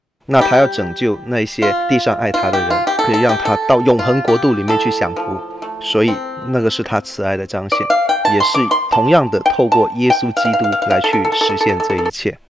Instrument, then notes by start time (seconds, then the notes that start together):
pipa
0.39 G3 G4
1.62 F4
2.34 F4
2.53 G4
2.70 F4
2.87 G4
2.99 A4
3.14 A4
3.29 G4
3.45 A4
3.99 F4
4.28 G4
4.68 A2 A4
5.16 F3
5.62 A3
6.08 C4
7.72 D5
7.90 F5
8.09 G5
8.25 A5
8.40 C6
8.54 D6
8.71 C6
8.92 A5
9.46 G5
9.72 A5
10.10 G5
10.37 F5
10.45 F5
10.53 F5
10.64 F5
10.72 F5
10.82 F5
10.90 F5
11.04 A4
11.13 A4
11.25 A4
11.32 A4
11.41 A4
11.49 A4
11.61 A4
11.69 A4
11.80 A4
11.90 A4
11.98 A4
12.05 A4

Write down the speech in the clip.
那他要拯救那些地上爱他的人，可以让他到永恒国度里面去享福，所以那个是他慈爱的彰显，也是同样的透过耶稣基督来去实现这一切。